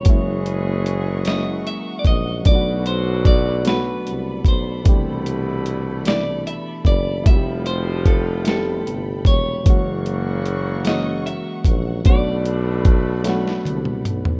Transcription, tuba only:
0.07 1.75 F#1 loud
2.05 2.42 A#1 loud
2.46 4.02 B1 loud
4.08 4.43 C2 medium
4.46 4.82 B1 medium
4.87 6.55 C2 loud
6.86 7.22 F#1 loud
7.27 8.82 F1 loud
8.87 9.23 G1 medium
9.26 9.62 E1 loud
9.67 11.35 F#1 loud
11.65 12.02 A#1 loud
12.07 13.62 B1 loud
13.68 14.03 C2 medium
14.07 14.39 B1 medium

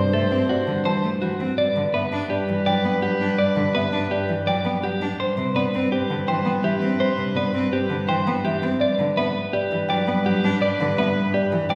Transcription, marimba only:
0.14 0.37 E5 medium
0.50 0.73 D5 medium
0.86 1.09 A5 medium
1.22 1.45 F#5 medium
1.58 1.81 D5 medium
1.94 2.18 E5 medium
2.30 2.54 D5 medium
2.67 2.90 G5 medium
3.02 3.26 F#5 medium
3.39 3.62 D5 medium
3.76 3.99 E5 medium
4.12 4.35 D5 medium
4.48 4.71 G5 medium
4.84 5.07 F#5 medium
5.20 5.43 C5 medium
5.55 5.79 D5 medium
5.91 6.15 C5 medium
6.28 6.51 G5 medium
6.64 6.87 E5 medium
7.01 7.24 C5 medium
7.36 7.60 D5 medium
7.72 7.96 C5 medium
8.09 8.32 G5 medium
8.45 8.68 E5 medium
8.80 9.04 D5 medium
9.17 9.40 E5 medium
9.53 9.77 D5 medium
9.89 10.12 G5 medium
10.25 10.49 F#5 medium
10.61 10.85 D5 medium
10.98 11.21 E5 medium
11.34 11.57 D5 medium
11.69 11.75 G5 loud

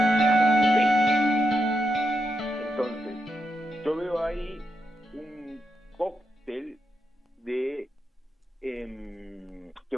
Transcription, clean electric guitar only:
0.00 0.62 A3 medium
0.19 1.06 D4 medium
0.63 1.51 A3 medium
1.07 1.94 D4 medium
1.51 2.38 A3 medium
1.95 2.82 D4 medium
2.39 4.15 A3 medium
2.83 3.36 D4 medium
3.27 6.80 E3 medium
3.71 4.59 C#4 medium
4.15 5.03 A3 medium
4.60 5.47 C#4 medium
5.03 5.92 A3 medium
5.48 6.36 C#4 medium
5.92 7.39 A3 medium
6.36 7.39 C#4 medium

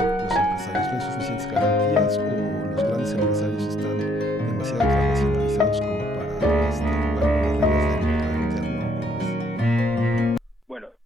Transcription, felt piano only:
0.00 1.55 A#4 medium
0.00 0.31 F#5 medium
0.31 0.38 A#5 medium
0.36 0.78 G#5 medium
0.75 1.59 F#5 medium
1.56 1.98 F5 medium
1.61 3.16 C5 medium
1.96 2.80 D#5 medium
2.78 3.19 C#5 medium
3.18 3.95 C5 soft
3.22 4.78 D#4 soft
4.80 6.39 G#4 medium
4.80 5.63 F5 medium
5.60 6.43 D#5 medium
6.42 7.98 G#4 soft
6.42 7.20 D5 medium
7.21 7.62 D5 medium
7.62 9.17 F#4 soft
7.62 9.17 D#5 medium

